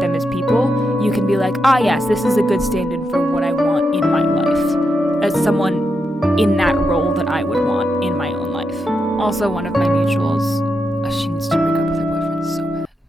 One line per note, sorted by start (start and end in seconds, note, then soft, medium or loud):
0.00 0.45 B2 medium
0.00 0.46 A3 soft
0.00 0.40 C#4 medium
0.00 0.41 C#5 medium
0.42 0.48 C#5 medium
0.48 0.89 B2 soft
0.48 0.89 A3 soft
0.48 1.34 B3 medium
0.48 0.89 D4 soft
0.48 1.32 B4 medium
1.81 2.23 A3 medium
1.81 2.22 A4 medium
2.25 3.10 B3 medium
2.25 3.16 B4 medium
3.13 3.55 C#4 medium
3.13 3.59 C#5 medium
3.58 4.00 D4 medium
3.58 4.03 D5 medium
4.02 4.63 E3 medium
4.02 4.64 G3 soft
4.02 4.46 D4 medium
4.02 4.44 E4 medium
4.02 4.47 E5 loud
4.46 5.31 D4 medium
4.46 5.37 D5 loud
5.34 6.19 D#3 medium
5.34 6.19 G3 soft
5.34 6.19 A#3 medium
5.34 6.19 D4 medium
5.34 6.25 A#4 medium
6.23 9.71 F#2 medium
6.23 9.72 F#3 soft
6.23 6.64 D4 medium
6.23 9.72 E4 medium
6.23 6.68 D5 loud
6.67 7.52 C#4 medium
6.67 7.57 C#5 medium
7.55 8.40 B3 medium
7.55 8.39 B4 medium
8.87 9.72 A3 medium
8.87 9.78 A4 medium
9.75 11.48 A2 medium
9.75 11.48 G3 soft
9.75 11.05 C#4 medium
9.75 11.03 C#5 loud
11.51 12.85 E3 medium
11.51 12.85 G3 soft
11.51 12.85 D4 medium
11.51 12.81 E4 medium
11.51 12.80 E5 loud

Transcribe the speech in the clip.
them as people, you can be like, ah, yes, this is a good stand in for what I want in my life, as someone in that role that I would want in my own life. Also, one of my mutuals, uh, she needs to break up with her boyfriend so bad.